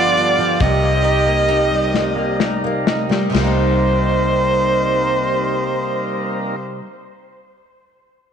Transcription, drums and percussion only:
0.17 closed hi-hat
0.60 kick, closed hi-hat
1.04 closed hi-hat
1.49 closed hi-hat
1.94 snare
2.40 snare
2.87 snare
3.11 snare
3.34 snare, crash

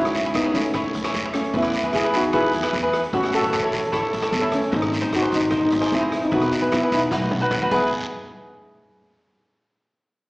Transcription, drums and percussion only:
0.05 cross-stick
0.15 closed hi-hat, short guiro
0.25 closed hi-hat
0.34 kick, cross-stick, closed hi-hat, short guiro
0.55 closed hi-hat, short guiro
0.65 closed hi-hat
0.74 kick, cross-stick, long guiro
0.94 closed hi-hat
1.04 cross-stick, closed hi-hat
1.14 kick, closed hi-hat, short guiro
1.34 cross-stick, closed hi-hat
1.44 closed hi-hat
1.53 kick, closed hi-hat, long guiro
1.63 cross-stick
1.73 closed hi-hat, short guiro
1.83 closed hi-hat
1.93 kick, cross-stick, closed hi-hat, short guiro
2.14 closed hi-hat, short guiro
2.23 closed hi-hat
2.33 kick, cross-stick, closed hi-hat, long guiro
2.53 closed hi-hat
2.63 cross-stick, closed hi-hat
2.73 kick, closed hi-hat, short guiro
2.93 cross-stick, closed hi-hat
3.04 closed hi-hat
3.13 kick, closed hi-hat, long guiro
3.24 cross-stick
3.33 closed hi-hat, short guiro
3.43 closed hi-hat
3.53 kick, cross-stick, closed hi-hat, short guiro
3.72 closed hi-hat, short guiro
3.83 closed hi-hat
3.93 kick, cross-stick, closed hi-hat, long guiro
4.13 closed hi-hat
4.23 cross-stick, closed hi-hat
4.33 kick, closed hi-hat, short guiro
4.52 cross-stick, closed hi-hat
4.62 closed hi-hat
4.72 kick, closed hi-hat, long guiro
4.82 cross-stick
4.93 closed hi-hat, short guiro
5.02 closed hi-hat
5.12 kick, cross-stick, closed hi-hat, short guiro
5.32 closed hi-hat, short guiro
5.42 closed hi-hat
5.51 kick, cross-stick, closed hi-hat, long guiro
5.71 closed hi-hat
5.82 cross-stick, closed hi-hat
5.92 kick, closed hi-hat, short guiro
6.12 cross-stick, closed hi-hat
6.22 closed hi-hat
6.31 kick, closed hi-hat, long guiro
6.42 cross-stick
6.52 closed hi-hat, short guiro
6.63 closed hi-hat
6.72 kick, cross-stick, closed hi-hat, short guiro
6.92 closed hi-hat, short guiro
7.02 closed hi-hat
7.11 kick, snare, long guiro
7.31 high tom
7.51 kick, mid tom, short guiro
7.71 kick, crash, long guiro

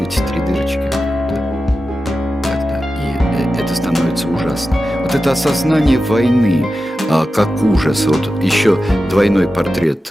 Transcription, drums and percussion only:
0.17 kick
0.93 clap
1.68 kick
2.06 clap
2.44 clap
3.20 kick
3.96 clap
4.72 kick
5.10 clap
5.48 clap
5.86 kick
6.99 clap
7.75 kick
8.14 clap
8.51 clap
8.89 kick

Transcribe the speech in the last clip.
эти три дырочки у него, да тогда. И э, это становится ужасно. Вот это осознание войны а, как ужаса. Вот еще двойной портрет